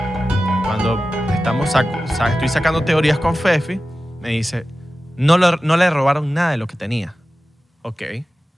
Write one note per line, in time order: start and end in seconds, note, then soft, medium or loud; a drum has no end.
0.00 0.79 F#3 medium
0.00 0.31 B3 medium
0.00 1.61 F#4 soft
0.00 0.27 G#4 medium
0.00 1.45 G#4 soft
0.00 1.38 A4 medium
0.00 0.14 B4 medium
0.00 0.14 C#5 medium
0.00 0.14 D#5 medium
0.00 0.31 G#5 loud
0.14 0.28 B1 loud
0.14 0.47 B4 medium
0.14 0.47 C#5 soft
0.14 0.48 D#5 medium
0.14 bodhran medium
0.30 0.58 F#2 loud
0.30 3.21 B3 medium
0.30 0.61 B4 loud
0.30 0.66 B5 loud
0.30 bodhran medium
0.47 0.60 B4 medium
0.47 0.63 C#5 medium
0.47 0.65 D#5 medium
0.47 bodhran medium
0.61 0.77 F#2 medium
0.61 0.80 A4 medium
0.61 0.96 B4 medium
0.61 0.97 C#5 soft
0.61 0.81 A5 loud
0.61 bodhran medium
0.65 0.98 D#5 medium
0.73 bodhran soft
0.79 1.07 B1 medium
0.79 1.34 F#3 medium
0.79 1.11 G#4 loud
0.79 1.13 G#5 loud
0.79 bodhran loud
0.97 1.11 B4 medium
0.97 1.12 C#5 soft
0.97 1.12 D#5 medium
0.97 bodhran soft
1.12 1.26 B1 loud
1.12 1.27 G#4 medium
1.12 1.46 B4 medium
1.12 3.04 C#5 soft
1.12 1.34 D#5 medium
1.12 1.29 G#5 loud
1.12 bodhran medium
1.28 1.56 E2 loud
1.28 1.83 E3 medium
1.28 1.44 F#4 medium
1.28 1.46 F#5 loud
1.28 bodhran medium
1.38 bodhran soft
1.45 1.60 E4 medium
1.45 1.61 E4 medium
1.45 1.62 G#4 medium
1.45 1.63 B4 medium
1.45 1.62 E5 medium
1.45 bodhran soft
1.61 1.75 E2 loud
1.61 1.94 E4 medium
1.61 1.76 F#4 medium
1.61 1.94 G#4 soft
1.61 1.95 B4 medium
1.61 1.80 F#5 medium
1.61 bodhran medium
1.76 2.05 E2 medium
1.76 2.74 B2 medium
1.76 1.93 G#4 medium
1.76 1.95 G#5 loud
1.76 bodhran medium
1.94 2.10 E4 medium
1.94 2.10 G#4 medium
1.94 2.11 B4 medium
1.94 bodhran medium
2.09 2.24 E2 loud
2.09 2.42 E4 medium
2.09 2.25 F#4 medium
2.09 2.43 G#4 soft
2.09 2.43 B4 medium
2.09 2.30 F#5 medium
2.09 bodhran medium
2.26 2.53 B1 loud
2.26 2.80 E3 medium
2.26 2.88 E4 medium
2.26 2.93 E5 medium
2.26 bodhran loud
2.43 2.59 E4 medium
2.43 2.59 G#4 soft
2.43 2.60 B4 medium
2.43 bodhran medium
2.59 2.73 B1 medium
2.59 2.92 E4 medium
2.59 2.92 G#4 soft
2.59 2.93 B4 medium
2.59 bodhran medium
2.67 bodhran soft
2.74 3.02 E2 medium
2.74 3.17 B2 medium
2.74 bodhran loud
2.92 3.08 E4 medium
2.92 3.08 G#4 medium
2.92 3.09 B4 medium
2.92 bodhran soft
3.07 3.21 E2 medium
3.07 3.25 E4 soft
3.07 3.29 G#4 soft
3.07 5.14 B4 medium
3.07 bodhran medium
3.14 7.48 E2 medium
3.14 7.51 B2 medium
3.21 7.57 E2 loud
3.21 7.55 B3 medium
3.21 bodhran medium
3.26 7.59 E4 medium
3.26 7.63 G#4 medium
3.33 7.67 E5 medium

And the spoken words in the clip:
Cuando estamos estoy sacando teorías con Fefi, me dice, no, no le robaron nada de lo que tenía. Ok.